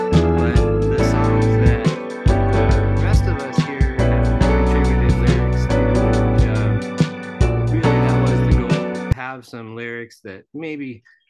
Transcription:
Already playing: F#3 B3 D4 E4 F#4 A4 B4 D5 E6
0.11 E2 F3 B3 D4 E4 G#4 F5 G#5, snare, closed hi-hat
0.17 G#4
0.38 closed hi-hat
0.55 G#1 F4 G#4 A4 D5, kick, closed hi-hat
0.82 closed hi-hat
0.98 A1 G3 B3 C#4 E4 A4 B4 G5 A5 C#6, closed hi-hat
1.24 closed hi-hat
1.42 closed hi-hat
1.66 kick, closed hi-hat
1.84 G4 B4 C#5, snare, closed hi-hat
2.10 closed hi-hat
2.26 G1 G3 B3 C#4 E4 G4, kick, closed hi-hat
2.53 G3 B3 C#4 E4 A4, snare, closed hi-hat
2.69 kick, closed hi-hat
2.97 snare, closed hi-hat
3.13 kick, closed hi-hat
3.39 closed hi-hat
3.56 snare, closed hi-hat
3.81 kick, closed hi-hat
3.98 A#1 G3 B3 C#4 E4 B4, closed hi-hat
4.25 closed hi-hat
4.41 B1 F#3 B3 C#4 D4 G#4 F#5 D6, kick, closed hi-hat
4.49 A4
4.67 closed hi-hat
4.84 closed hi-hat
5.09 kick, closed hi-hat
5.27 F#4 A4 D5, snare, closed hi-hat
5.53 closed hi-hat
5.69 A1 F#3 B3 C#4 D4 B4, closed hi-hat
5.94 F#3 B3 C#4 D4 G4, closed hi-hat
6.03 A4
6.13 closed hi-hat
6.38 kick, snare, closed hi-hat
6.55 closed hi-hat
6.82 closed hi-hat
6.98 snare, closed hi-hat
7.23 closed hi-hat
7.41 A#1 F#4 A4 D5, kick, closed hi-hat
7.67 closed hi-hat
7.83 B1 F#3 B3 C#4 D4 A4, closed hi-hat
8.09 closed hi-hat
8.27 closed hi-hat
8.51 kick, closed hi-hat
8.70 F#4 A4 D5, snare, closed hi-hat
8.95 closed hi-hat

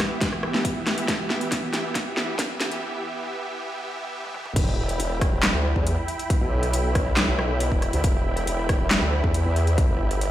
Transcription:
Already playing: E3 B3 G4 E5
0.21 kick, snare, closed hi-hat
0.33 cross-stick
0.43 cross-stick
0.54 snare
0.65 kick, closed hi-hat
0.87 cross-stick, snare, closed hi-hat
0.98 closed hi-hat
1.08 kick, snare, closed hi-hat
1.30 snare
1.41 closed hi-hat
1.52 kick, snare, closed hi-hat
1.73 snare, closed hi-hat
1.95 kick, snare, closed hi-hat
2.17 snare
2.39 kick, snare, closed hi-hat
2.60 snare, closed hi-hat
2.72 closed hi-hat
4.24 high tom
4.34 mid tom
4.46 mid tom
4.56 E1 E4 E5 G5 B5, kick, closed hi-hat, crash
4.89 closed hi-hat
5.00 E1, closed hi-hat
5.21 kick, cross-stick, closed hi-hat
5.32 E1
5.43 snare, clap, closed hi-hat
5.54 D2
5.76 E2, kick
5.87 closed hi-hat
6.08 closed hi-hat
6.19 closed hi-hat
6.30 kick, closed hi-hat
6.41 B1
6.63 closed hi-hat
6.73 closed hi-hat
6.95 kick, cross-stick, closed hi-hat
7.17 snare, clap, closed hi-hat
7.28 B1
7.39 cross-stick
7.60 closed hi-hat
7.72 E1, kick
7.82 cross-stick, closed hi-hat
7.93 D2, closed hi-hat
8.04 E1, kick, closed hi-hat
8.37 closed hi-hat
8.47 E1, closed hi-hat
8.69 kick, cross-stick, closed hi-hat
8.80 E1
8.91 snare, clap, closed hi-hat
9.02 D2
9.24 E2, kick
9.34 closed hi-hat
9.45 E2
9.56 closed hi-hat
9.67 closed hi-hat
9.78 kick, closed hi-hat
9.89 G1
10.11 closed hi-hat
10.21 closed hi-hat

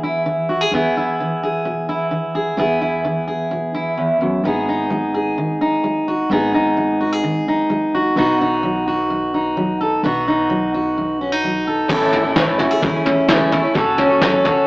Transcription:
Already playing: E2 B2 B3 G#4
0.03 E4
0.26 E3
0.49 F#4
0.61 G#4
0.71 E2 B3 E4 G#4
0.97 E4
1.20 E3
1.43 G#4
1.65 B2
1.89 E4
2.11 E3
2.35 G#4
2.57 E2 B3 E4 G#4
2.81 E4
3.05 E3
3.28 G#4
3.51 B2
3.74 E4
3.98 E2
4.21 F#2
4.44 G#1 G#2 B3 D#4 G#4
4.69 D#4
4.90 G#3
5.14 G#4
5.38 D#3
5.61 D#4
5.84 G#3
6.08 F#4
6.30 G#1 G#2 B3 D#4 G#4
6.54 D#4
6.77 G#3
7.01 F#4
7.12 G#4
7.24 D#3
7.48 D#4
7.70 G#3
7.95 F#4
8.16 B1 B2 B3 D#4 F#4
8.41 D#4
8.63 F#3
8.88 F#4
9.10 F#2
9.34 D#4
9.57 F#3
9.81 A4
10.03 B1 B2 B3 D#4 F#4
10.28 D#4
10.50 F#3
10.74 F#4
10.97 F#2
11.21 C#4
11.32 D#4
11.44 F#3
11.67 A4
11.88 A1 A2 E3 A3 C#4 E4 A4, kick, floor tom, crash
12.13 E4, floor tom
12.24 A3 C#4 E4 A4
12.35 A2 E3 A3 C#4 E4 A4, kick, snare, floor tom
12.58 A3 C#4 E4 F#4 A4, floor tom
12.71 G#4
12.81 E2 E3 A3 C#4 E4 A4, kick, floor tom
12.94 A3 C#4 E4
13.05 C#4, floor tom
13.28 A2 E3 A3 C#4 E4 A4, kick, snare, floor tom
13.51 A3 C#4 E4 A4, floor tom
13.62 A3 C#4 E4 A4
13.74 F#1 F#2 F#3 C#4 F#4 A4, kick, floor tom
13.98 C#4, floor tom
14.09 C#4 F#4 A4
14.21 F#3 C#4 F#4 A4, kick, snare, floor tom
14.44 F#3 C#4 F#4 A4, floor tom

